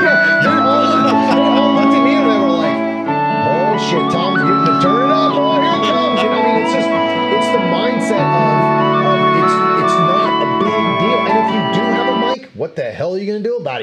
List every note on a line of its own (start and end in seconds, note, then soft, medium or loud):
0.00 0.46 E2 medium
0.00 0.44 G3 medium
0.00 0.54 D4 medium
0.00 0.44 E4 medium
0.00 0.45 E4 medium
0.00 0.43 D5 medium
0.04 0.45 E4 medium
0.04 0.47 F#6 loud
0.45 3.07 A2 medium
0.45 3.05 A3 medium
0.45 2.64 C#4 medium
0.45 1.29 E4 soft
0.45 3.06 G4 medium
0.45 3.05 C#5 medium
0.45 1.13 E6 medium
0.88 1.75 C#4 medium
1.11 1.33 A5 medium
1.30 2.17 E4 medium
1.30 1.77 B5 medium
1.75 2.62 C#4 medium
1.75 2.74 C#6 medium
2.19 3.16 E4 medium
2.62 3.72 C#4 soft
2.62 3.05 E4 medium
3.05 4.39 D3 soft
3.05 5.69 D3 medium
3.05 5.70 F#3 medium
3.05 3.97 D4 medium
3.05 5.70 A4 medium
3.05 3.75 A5 medium
3.30 4.63 A3 soft
3.51 3.94 F#4 medium
3.72 4.17 C#4 soft
3.72 3.98 B5 medium
3.95 5.72 C#4 medium
3.95 4.84 F#4 medium
3.95 4.09 C#6 medium
4.08 4.14 D6 soft
4.13 4.25 C#6 medium
4.18 5.07 C#4 soft
4.24 4.28 B5 soft
4.24 4.37 C#6 medium
4.35 4.45 F#6 medium
4.40 5.79 D3 medium
4.40 4.88 E6 medium
4.64 5.91 A3 soft
4.86 5.27 F#4 medium
4.86 5.32 D6 medium
5.08 5.50 C#4 medium
5.28 5.80 F#4 medium
5.28 5.75 B5 medium
5.51 5.94 C#4 soft
5.70 6.93 A2 medium
5.70 8.16 A3 medium
5.70 8.16 C#4 medium
5.70 8.19 E4 medium
5.70 8.16 B4 medium
5.70 6.38 C#6 medium
5.91 7.13 B3 medium
6.11 6.54 E4 medium
6.31 6.72 C#4 medium
6.37 6.59 A5 medium
6.54 7.34 E4 medium
6.54 6.91 B5 medium
6.73 7.54 C#4 soft
6.91 8.17 A2 medium
6.91 6.98 C#6 medium
6.97 7.87 B5 medium
7.15 8.26 B3 medium
7.35 7.76 E4 soft
7.55 7.95 C#4 medium
7.77 8.58 E4 medium
7.96 8.26 C#4 soft
8.12 8.19 B5 medium
8.17 9.40 D3 medium
8.17 10.64 F#3 medium
8.17 10.64 E4 medium
8.17 10.68 F#4 loud
8.17 10.64 D5 medium
8.17 8.82 A5 medium
8.38 9.61 A3 medium
8.58 8.99 E4 medium
8.79 9.18 D4 medium
8.79 8.95 B5 medium
8.94 9.03 D6 medium
9.00 9.81 E4 medium
9.00 9.44 C#6 medium
9.20 10.01 D4 medium
9.42 10.65 D3 medium
9.42 9.82 E6 medium
9.61 10.86 A3 soft
9.82 10.24 E4 soft
9.82 10.27 D6 loud
10.03 10.43 D4 medium
10.24 11.06 E4 medium
10.24 10.62 B5 medium
10.44 10.74 D4 soft
10.61 10.67 D6 medium
10.65 11.92 A2 medium
10.65 12.34 G3 medium
10.65 12.34 C#4 medium
10.65 11.48 E4 medium
10.65 12.34 A4 medium
10.65 11.28 C#6 medium
10.86 12.13 G3 medium
11.07 11.49 E4 medium
11.27 11.70 C#4 soft
11.27 11.50 A5 medium
11.48 12.34 E4 medium
11.48 12.34 G4 medium
11.48 11.91 B5 medium
11.72 12.34 C#4 soft
11.92 12.34 A2 medium
11.92 12.34 B5 medium
12.14 12.34 G3 soft